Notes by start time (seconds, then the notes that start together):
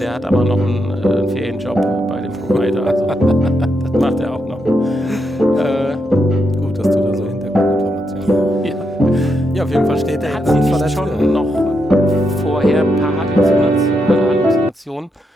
Already playing: F1 F2 A3 C4 D4 F4 A4 B4 C5 D5
0.30 G1 G2 G3 D4 F#4 B4
1.04 G3 D4 F#4 B4 D5
1.75 G3 D4 G4 B4 E5 F#5
2.49 G3 D4 F#4 B4
2.85 F#4 D5
3.20 F1 F2 A3 D4 F4 C5
3.93 A3 C4 D4 F4 B4
4.65 A3 C4 D4 F4 A4 C5
5.39 A3 C4 D4 F4 A4 C5
6.11 G1 G2 G3 D4 F#4 B4
6.84 G3 D4 F#4 D5
7.55 G3 D4 G4 B4 E5 F#5
8.28 G3 D4 F#4 B4 D5
9.00 F1 F2 A3 D4 F4 C5
9.04 F4
9.74 A3 D4 F4 G4 A4 F5
10.46 D2 D3 A3 D4 F#4 A4 C5 F#5
11.19 A3 D4 F#4 C5
11.54 E4 E5
11.90 G1 G2 B2 G3 D4 F#4 B4 D5
12.63 G3 B3 D4 F#4 A4 B4
13.36 G3 D4 F#4 B4 D5
13.43 E5
13.49 D4 B4 D5
14.08 G3 D4 F#4 B4
14.44 E4 E5